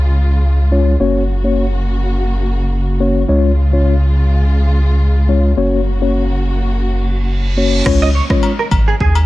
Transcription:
0.00 0.96 C#2 medium
0.00 0.98 C#3 medium
0.00 0.98 G#3 medium
0.00 0.98 F4 medium
0.71 0.93 G#3 medium
0.71 0.93 C#4 medium
0.71 0.94 F4 medium
0.71 0.94 C#5 medium
1.00 3.25 F#1 medium
1.00 3.26 C#3 medium
1.00 1.22 A#3 medium
1.00 3.26 A#3 medium
1.00 1.22 C#4 medium
1.00 3.26 F#4 medium
1.00 1.22 F#4 medium
1.00 1.22 C#5 loud
1.44 1.65 A#3 medium
1.44 1.65 C#4 medium
1.44 1.65 F#4 medium
1.44 1.65 C#5 medium
3.00 3.22 A#3 medium
3.00 3.22 C#4 medium
3.00 3.22 F#4 medium
3.00 3.22 C#5 medium
3.29 5.53 C#2 medium
3.29 5.55 C#3 medium
3.29 3.50 G#3 medium
3.29 5.55 G#3 medium
3.29 3.51 C#4 medium
3.29 5.55 F4 medium
3.29 3.51 F4 medium
3.29 3.51 C#5 loud
3.73 3.93 G#3 medium
3.73 3.93 C#4 medium
3.73 3.93 F4 medium
3.73 3.94 C#5 medium
5.29 5.50 G#3 medium
5.29 5.51 C#4 medium
5.29 5.51 F4 medium
5.29 5.51 C#5 medium
5.57 7.82 F#1 medium
5.57 7.83 C#3 medium
5.57 5.79 A#3 medium
5.57 7.84 A#3 medium
5.57 5.79 C#4 medium
5.57 7.84 F#4 medium
5.57 5.79 F#4 medium
5.57 5.79 C#5 loud
6.01 6.22 A#3 medium
6.01 6.22 C#4 medium
6.01 6.22 F#4 medium
6.01 6.22 C#5 medium
6.72 reverse cymbal medium
7.57 7.84 A#3 medium
7.57 7.84 C#4 medium
7.57 7.84 F#4 medium
7.57 7.84 C#5 medium
7.86 8.20 C#2 loud
7.86 8.08 G#3 medium
7.86 8.08 C#4 medium
7.86 8.08 F4 medium
7.86 8.08 C#5 loud
7.86 kick loud
7.86 cross-stick loud
7.86 crash medium
7.86 downlifter medium
8.02 8.09 D#5 medium
8.15 8.23 C#5 medium
8.30 8.50 G#3 medium
8.30 8.50 C#4 medium
8.30 8.51 F4 medium
8.30 8.51 C#5 medium
8.30 kick loud
8.30 cross-stick medium
8.43 high agogo medium
8.59 8.66 A#4 medium
8.71 8.94 G#1 medium
8.71 kick medium
8.71 high agogo medium
8.88 8.94 G#4 medium
9.00 9.26 D#2 loud
9.00 9.16 G#4 medium
9.00 kick medium
9.15 high agogo medium

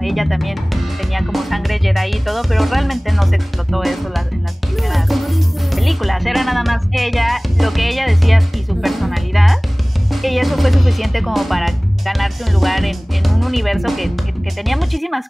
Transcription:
0.10 0.21 D#3 medium
0.10 mid tom medium
0.26 0.37 D#2 loud
0.41 floor tom medium
0.57 0.68 E2 medium
0.57 floor tom medium
0.72 0.84 F2 loud
0.72 kick loud
0.72 crash medium
0.88 snare soft
1.03 muted upright bass stroke soft
1.03 kick medium
1.03 closed hi-hat medium
1.19 1.30 F3 loud
1.34 muted upright bass stroke soft
1.34 snare loud
1.34 closed hi-hat medium
1.50 1.61 F3 loud
1.65 kick loud
1.65 closed hi-hat medium
1.81 1.92 G2 medium
1.96 closed hi-hat medium
2.13 kick loud
2.13 snare soft
2.27 muted upright bass stroke soft
2.27 open hi-hat medium
2.44 2.55 F2 medium
2.44 kick loud
2.59 snare loud
2.59 closed hi-hat medium
2.75 2.86 F3 medium
2.75 kick loud
2.75 snare soft
2.91 closed hi-hat medium
3.07 3.22 E2 medium
3.07 snare soft
3.22 3.33 F2 loud
3.22 kick loud
3.22 closed hi-hat medium
3.39 snare soft
3.53 muted upright bass stroke soft
3.53 kick medium
3.53 closed hi-hat medium
3.69 3.80 F3 loud
3.84 muted upright bass stroke medium
3.84 snare loud
3.84 closed hi-hat medium
4.00 4.11 F3 medium
4.16 kick loud
4.16 closed hi-hat medium
4.32 4.43 F2 medium
4.47 closed hi-hat medium
4.63 kick loud
4.63 snare soft
4.79 muted upright bass stroke soft
4.79 kick medium
4.79 open hi-hat medium
4.95 5.06 G2 medium
4.95 kick loud
5.10 snare loud
5.10 closed hi-hat medium
5.26 5.43 F2 medium
5.26 snare soft
5.41 5.53 D#2 medium
5.41 closed hi-hat medium
5.57 5.73 E2 loud
5.57 snare soft
5.72 5.84 F2 loud
5.72 kick loud
5.72 closed hi-hat loud
5.88 snare soft
6.03 muted upright bass stroke soft
6.03 kick medium
6.03 closed hi-hat medium
6.20 6.31 F3 loud
6.35 muted upright bass stroke medium
6.35 snare loud
6.35 closed hi-hat medium
6.51 6.62 F3 medium
6.66 kick loud
6.66 closed hi-hat medium
6.82 6.93 G2 medium
6.97 closed hi-hat medium
7.13 kick loud
7.13 snare soft
7.28 muted upright bass stroke soft
7.28 open hi-hat medium
7.45 7.56 F2 medium
7.45 kick loud
7.59 snare loud
7.59 closed hi-hat medium
7.75 7.87 F3 medium
7.75 kick loud
7.75 snare soft
7.91 closed hi-hat medium
8.07 8.22 E2 medium
8.07 snare soft
8.22 8.34 F2 loud
8.22 kick loud
8.22 closed hi-hat loud
8.39 snare soft
8.53 muted upright bass stroke soft
8.53 kick medium
8.53 closed hi-hat medium
8.70 8.81 F3 loud
8.85 muted upright bass stroke soft
8.85 snare loud
8.85 closed hi-hat loud
9.00 9.12 F3 loud
9.16 kick loud
9.16 closed hi-hat medium
9.33 9.44 F2 medium
9.48 closed hi-hat medium
9.64 kick loud
9.64 snare soft
9.79 muted upright bass stroke soft
9.79 kick medium
9.79 open hi-hat medium
9.96 10.07 G2 medium
9.96 kick medium
10.11 snare medium
10.26 10.42 F2 medium
10.42 10.53 D#2 medium
10.42 snare medium
10.57 10.74 E2 medium
10.57 snare loud
10.73 10.85 F2 loud
10.73 kick loud
10.73 crash medium
10.89 snare soft
11.04 muted upright bass stroke medium
11.04 kick medium
11.04 closed hi-hat medium
11.19 11.31 F3 loud
11.36 muted upright bass stroke soft
11.36 snare loud
11.36 closed hi-hat loud
11.51 11.63 F3 loud
11.67 kick loud
11.67 closed hi-hat medium
11.82 11.94 G2 medium
11.99 closed hi-hat medium
12.15 kick loud
12.15 snare soft
12.30 muted upright bass stroke soft
12.30 open hi-hat medium
12.47 12.58 F2 medium
12.47 kick medium
12.62 snare loud
12.62 closed hi-hat medium
12.78 12.89 F3 medium
12.78 kick loud
12.78 snare soft
12.93 closed hi-hat medium
13.09 13.25 E2 medium
13.09 snare soft
13.25 13.36 F2 loud
13.25 kick loud
13.25 closed hi-hat loud
13.41 snare soft
13.56 muted upright bass stroke soft
13.56 kick medium
13.56 closed hi-hat medium
13.73 13.84 F3 loud
13.88 muted upright bass stroke soft
13.88 snare loud
13.88 closed hi-hat loud
14.04 14.15 F3 loud
14.18 kick loud
14.18 closed hi-hat medium
14.35 14.46 F2 medium
14.50 closed hi-hat loud
14.66 kick loud
14.66 snare soft
14.82 muted upright bass stroke soft
14.82 kick medium
14.82 open hi-hat medium

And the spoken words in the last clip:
ella también tenía como sangre Jedi y todo, pero realmente no se explotó eso en las primeras películas. Era nada más ella, lo que ella decía y su personalidad y eso fue suficiente como para ganarse un lugar en, en un universo que, que, tenía muchísimas